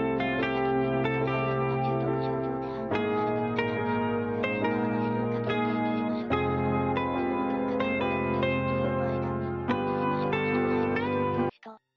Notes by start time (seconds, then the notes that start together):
Already playing: C2 C3 A3 C4 E4 G4 A4
0.20 F4
0.37 C4 E4 A4
0.43 G4
1.05 A4
1.21 C4 E4 A4
1.27 G4
2.06 C4 E4 A4
2.91 G#1 G#2 A#2 G#3 A#3 D#4 G#4
2.95 G#4
3.59 A#4
3.76 A#3 D#4 G#4
4.44 C5
4.61 A#3 D#4 G#4 A#4
5.46 A#3 D#4 G#4
6.30 F1 F2 C3 C4 F4 G#4
6.97 B4
7.15 C4 F4 G4
7.80 C5
8.00 C4 F4 G4 B4
8.43 C5
8.84 C4 F4 C5
9.68 G1 G2 D3 B3 F4 G4 B4
10.33 A4
10.52 B3 F4 G4
10.96 B4
11.37 B3 F4 G4